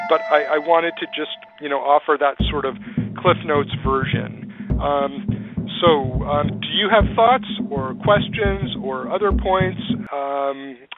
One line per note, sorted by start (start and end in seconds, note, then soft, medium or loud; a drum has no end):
0.00 0.11 F5 medium
0.10 0.67 E5 medium
2.40 taiko loud
2.40 taiko low-mid loud
2.40 taiko mid loud
2.40 taiko high medium
2.68 taiko high medium
2.86 taiko high medium
2.97 taiko low-mid loud
2.97 taiko mid loud
2.97 taiko high medium
3.27 taiko low-mid loud
3.27 taiko mid loud
3.27 taiko high medium
3.44 taiko high medium
3.55 taiko low-mid medium
3.55 taiko mid medium
3.55 taiko high medium
3.72 taiko low-mid medium
3.72 taiko mid medium
3.84 taiko medium
3.84 taiko low-mid medium
3.84 taiko mid medium
3.84 taiko high medium
4.01 taiko low-mid medium
4.01 taiko mid medium
4.01 taiko high medium
4.13 taiko low-mid loud
4.13 taiko mid loud
4.13 taiko high medium
4.43 taiko high medium
4.60 taiko high medium
4.71 taiko loud
4.71 taiko low-mid loud
4.71 taiko mid loud
4.71 taiko high medium
5.00 taiko high medium
5.17 taiko high medium
5.29 taiko low-mid loud
5.29 taiko mid loud
5.29 taiko high medium
5.57 taiko low-mid loud
5.57 taiko mid loud
5.57 taiko high medium
5.76 taiko high medium
5.86 taiko low-mid medium
5.86 taiko mid medium
5.86 taiko high medium
6.04 taiko low-mid medium
6.04 taiko mid medium
6.14 taiko medium
6.14 taiko low-mid medium
6.14 taiko mid medium
6.14 taiko high medium
6.32 taiko low-mid medium
6.32 taiko mid medium
6.32 taiko high medium
6.43 taiko low-mid loud
6.43 taiko mid loud
6.43 taiko high medium
6.74 taiko high medium
6.91 taiko high medium
7.01 taiko loud
7.01 taiko low-mid loud
7.01 taiko mid loud
7.01 taiko high medium
7.31 taiko high medium
7.49 taiko high medium
7.60 taiko high medium
7.76 taiko low-mid loud
7.76 taiko mid loud
7.89 taiko high medium
8.05 taiko low-mid loud
8.05 taiko mid loud
8.05 taiko high medium
8.16 taiko low-mid medium
8.16 taiko mid medium
8.16 taiko high medium
8.33 taiko low-mid medium
8.33 taiko mid medium
8.45 taiko medium
8.45 taiko low-mid medium
8.45 taiko mid medium
8.45 taiko high medium
8.62 taiko low-mid medium
8.62 taiko mid medium
8.62 taiko high medium
8.75 taiko high medium
9.03 taiko high medium
9.21 taiko high medium
9.30 taiko loud
9.30 taiko high medium
9.60 taiko low-mid loud
9.60 taiko mid loud
9.60 taiko high medium
9.79 taiko high medium
9.89 taiko low-mid medium
9.89 taiko mid medium
9.89 taiko high medium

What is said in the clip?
But I, I wanted to just, you know, offer that sort of Cliff Notes version. Um, so, um, do you have thoughts or questions or other points? Um,